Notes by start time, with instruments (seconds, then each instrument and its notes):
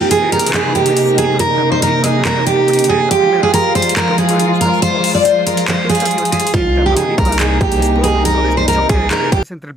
Already playing: string section C3 A#3 D#4
0.00 steel-string acoustic guitar G4
0.11 steel-string acoustic guitar G#4, closed hi-hat
0.32 steel-string acoustic guitar A#4, closed hi-hat
0.39 closed hi-hat
0.47 closed hi-hat
0.54 steel-string acoustic guitar G#4, clap, closed hi-hat
0.75 steel-string acoustic guitar G4, closed hi-hat
0.86 closed hi-hat
0.97 closed hi-hat
1.18 steel-string acoustic guitar G#4, closed hi-hat
1.39 steel-string acoustic guitar A#4, closed hi-hat
1.72 steel-string acoustic guitar C5
1.82 steel-string acoustic guitar A#4, closed hi-hat
2.04 steel-string acoustic guitar G#4, closed hi-hat
2.25 steel-string acoustic guitar A#4, clap, closed hi-hat
2.47 steel-string acoustic guitar G4, closed hi-hat
2.68 closed hi-hat
2.73 closed hi-hat
2.79 closed hi-hat
2.84 closed hi-hat
2.89 steel-string acoustic guitar G#4
3.11 string section F3 G#3 F4, steel-string acoustic guitar G4, closed hi-hat
3.43 steel-string acoustic guitar G#4
3.54 steel-string acoustic guitar A#4, closed hi-hat
3.75 steel-string acoustic guitar C5, closed hi-hat
3.82 closed hi-hat
3.89 closed hi-hat
3.96 steel-string acoustic guitar A#4, clap, closed hi-hat
4.18 steel-string acoustic guitar G#4, closed hi-hat
4.29 closed hi-hat
4.39 closed hi-hat
4.61 steel-string acoustic guitar A#4, closed hi-hat
4.82 steel-string acoustic guitar C5, closed hi-hat
5.04 open hi-hat
5.15 steel-string acoustic guitar D5
5.25 steel-string acoustic guitar C5, closed hi-hat
5.47 steel-string acoustic guitar A#4, closed hi-hat
5.57 closed hi-hat
5.68 steel-string acoustic guitar C5, clap, closed hi-hat
5.89 steel-string acoustic guitar G#4, closed hi-hat
5.95 closed hi-hat
6.00 closed hi-hat
6.05 closed hi-hat
6.11 closed hi-hat
6.18 closed hi-hat
6.25 closed hi-hat
6.32 steel-string acoustic guitar G#4, closed hi-hat
6.40 closed hi-hat
6.47 closed hi-hat
6.54 808-style bass C2, string section C3 A#3 D#4, steel-string acoustic guitar F4, kick, closed hi-hat
6.86 steel-string acoustic guitar G4
6.97 steel-string acoustic guitar G#4, closed hi-hat
7.18 808-style bass C2, steel-string acoustic guitar A#4, kick, closed hi-hat
7.25 closed hi-hat
7.32 closed hi-hat
7.39 steel-string acoustic guitar G#4, clap, closed hi-hat
7.61 808-style bass C2, steel-string acoustic guitar G4, kick, closed hi-hat
7.72 closed hi-hat
7.82 closed hi-hat
8.03 steel-string acoustic guitar G#4, closed hi-hat
8.25 steel-string acoustic guitar A#4, closed hi-hat
8.57 steel-string acoustic guitar C5
8.68 steel-string acoustic guitar A#4, closed hi-hat
8.89 808-style bass C2, steel-string acoustic guitar G#4, kick, closed hi-hat
9.11 steel-string acoustic guitar A#4, clap, closed hi-hat
9.32 808-style bass C2, steel-string acoustic guitar G4, kick, closed hi-hat